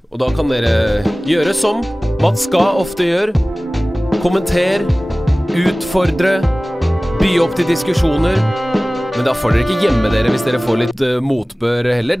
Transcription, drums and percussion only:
0.28 closed hi-hat medium
0.48 closed hi-hat medium
0.66 closed hi-hat loud
0.86 closed hi-hat medium
1.05 snare loud
1.05 closed hi-hat medium
1.25 closed hi-hat medium
1.43 closed hi-hat loud
1.63 closed hi-hat medium
1.82 closed hi-hat medium
2.02 closed hi-hat medium
2.19 closed hi-hat loud
2.41 closed hi-hat medium
2.59 snare loud
2.59 closed hi-hat medium
2.80 closed hi-hat soft
2.98 closed hi-hat loud
3.18 closed hi-hat medium
3.35 kick loud
3.35 closed hi-hat medium
3.56 closed hi-hat soft
3.74 closed hi-hat loud
3.95 closed hi-hat medium
4.12 snare loud
4.12 closed hi-hat medium
4.33 closed hi-hat medium
4.51 closed hi-hat loud
4.72 closed hi-hat medium
4.89 kick loud
4.89 closed hi-hat medium
5.10 closed hi-hat medium
5.28 kick loud
5.28 closed hi-hat medium
5.48 snare soft
5.48 closed hi-hat medium
5.66 snare loud
5.66 closed hi-hat medium
5.86 closed hi-hat medium
6.05 kick medium
6.05 closed hi-hat loud
6.25 closed hi-hat medium
6.43 kick loud
6.43 closed hi-hat medium
6.63 closed hi-hat medium
6.82 closed hi-hat loud
7.03 closed hi-hat medium
7.20 snare loud
7.20 closed hi-hat medium
7.41 closed hi-hat medium
7.59 closed hi-hat loud
7.80 closed hi-hat medium
7.96 kick loud
7.96 closed hi-hat medium
8.18 closed hi-hat medium
8.35 closed hi-hat loud
8.56 closed hi-hat medium
8.74 snare loud
8.74 closed hi-hat medium
8.95 closed hi-hat medium
9.13 closed hi-hat loud
9.33 closed hi-hat medium
9.51 kick loud
9.51 closed hi-hat medium
9.71 closed hi-hat medium
9.89 closed hi-hat loud
10.10 closed hi-hat medium
10.28 snare loud
10.28 closed hi-hat medium
10.49 closed hi-hat medium
10.67 closed hi-hat medium
10.87 closed hi-hat medium

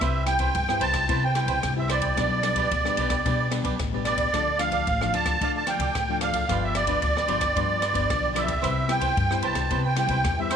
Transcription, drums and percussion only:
0.01 kick medium
0.01 cross-stick medium
0.01 ride soft
0.26 cross-stick medium
0.26 ride soft
0.39 kick medium
0.39 ride soft
0.55 kick medium
0.55 ride soft
0.69 cross-stick medium
0.81 ride soft
0.94 kick medium
0.94 cross-stick medium
0.94 ride soft
1.09 kick medium
1.09 ride soft
1.35 cross-stick medium
1.35 ride soft
1.48 kick medium
1.48 ride soft
1.63 kick medium
1.63 cross-stick medium
1.63 ride soft
1.89 cross-stick medium
1.89 ride soft
2.02 kick medium
2.02 ride soft
2.17 kick medium
2.17 cross-stick medium
2.17 ride soft
2.43 cross-stick medium
2.43 ride soft
2.56 kick medium
2.56 ride soft
2.71 kick medium
2.71 ride soft
2.85 cross-stick medium
2.97 ride soft
3.10 kick medium
3.10 cross-stick medium
3.10 ride soft
3.26 kick medium
3.26 ride soft
3.51 cross-stick medium
3.51 ride soft
3.64 kick medium
3.64 ride soft
3.79 kick medium
3.79 cross-stick medium
3.79 ride soft
4.05 cross-stick medium
4.05 ride soft
4.18 kick medium
4.18 ride soft
4.33 kick medium
4.33 cross-stick medium
4.33 ride soft
4.59 cross-stick medium
4.59 ride soft
4.72 kick medium
4.72 ride soft
4.87 kick medium
4.87 ride soft
5.01 cross-stick medium
5.14 ride soft
5.26 kick medium
5.26 cross-stick medium
5.26 ride soft
5.41 kick medium
5.41 ride soft
5.67 cross-stick medium
5.67 ride soft
5.80 kick medium
5.80 ride soft
5.95 kick medium
5.95 cross-stick medium
5.95 ride soft
6.21 cross-stick medium
6.21 ride soft
6.33 kick medium
6.33 ride soft
6.49 kick medium
6.49 cross-stick medium
6.49 ride soft
6.75 cross-stick medium
6.75 ride soft
6.87 kick medium
6.87 ride soft
7.02 kick medium
7.02 ride soft
7.17 cross-stick medium
7.28 ride soft
7.41 kick medium
7.41 cross-stick medium
7.41 ride medium
7.56 kick medium
7.56 ride soft
7.82 cross-stick medium
7.82 ride soft
7.95 kick medium
7.95 ride soft
8.10 kick medium
8.10 cross-stick medium
8.10 ride soft
8.36 cross-stick medium
8.36 ride soft
8.48 kick medium
8.48 ride soft
8.64 kick medium
8.64 cross-stick medium
8.64 ride soft
8.89 cross-stick medium
8.89 ride soft
9.01 kick medium
9.01 ride soft
9.17 kick medium
9.17 ride soft
9.31 cross-stick medium
9.42 ride soft
9.55 kick medium
9.55 cross-stick medium
9.55 ride soft
9.71 kick medium
9.71 ride soft
9.96 cross-stick medium
9.96 ride soft
10.08 kick medium
10.08 ride soft
10.24 kick medium
10.24 cross-stick medium
10.24 ride soft
10.51 cross-stick medium
10.51 ride soft

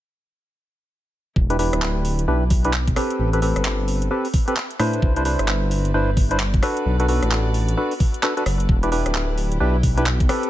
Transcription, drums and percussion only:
1.36 kick loud
1.50 closed hi-hat medium
1.59 open hi-hat loud
1.73 cross-stick medium
1.73 closed hi-hat medium
1.82 clap loud
2.05 open hi-hat loud
2.19 closed hi-hat medium
2.50 kick loud
2.50 open hi-hat loud
2.64 closed hi-hat medium
2.73 clap loud
2.87 kick loud
2.87 closed hi-hat medium
2.96 cross-stick medium
2.96 open hi-hat loud
3.10 closed hi-hat medium
3.33 closed hi-hat soft
3.42 open hi-hat loud
3.56 cross-stick medium
3.56 closed hi-hat medium
3.65 clap loud
3.88 open hi-hat loud
4.02 closed hi-hat medium
4.25 open hi-hat medium
4.34 kick loud
4.34 open hi-hat loud
4.48 closed hi-hat medium
4.56 clap loud
4.71 closed hi-hat soft
4.79 cross-stick medium
4.79 open hi-hat loud
4.93 closed hi-hat medium
5.02 kick loud
5.16 closed hi-hat soft
5.25 open hi-hat loud
5.39 cross-stick medium
5.39 closed hi-hat medium
5.48 clap loud
5.71 open hi-hat loud
5.85 closed hi-hat medium
6.17 kick loud
6.17 open hi-hat loud
6.31 closed hi-hat medium
6.40 clap loud
6.54 kick loud
6.54 closed hi-hat soft
6.63 cross-stick medium
6.63 open hi-hat loud
6.77 closed hi-hat medium
7.00 closed hi-hat medium
7.08 open hi-hat loud
7.23 cross-stick soft
7.23 closed hi-hat medium
7.31 clap loud
7.54 open hi-hat medium
7.68 closed hi-hat medium
7.91 open hi-hat medium
8.00 kick loud
8.00 open hi-hat loud
8.14 closed hi-hat medium
8.23 clap loud
8.37 closed hi-hat soft
8.46 cross-stick medium
8.46 open hi-hat loud
8.60 closed hi-hat medium
8.69 kick loud
8.83 closed hi-hat medium
8.92 open hi-hat loud
9.06 cross-stick soft
9.06 closed hi-hat medium
9.15 clap loud
9.38 open hi-hat medium
9.52 closed hi-hat medium
9.83 kick loud
9.83 open hi-hat loud
9.97 closed hi-hat medium
10.06 clap loud
10.20 kick loud
10.20 closed hi-hat medium
10.29 cross-stick medium
10.29 open hi-hat loud
10.43 closed hi-hat medium

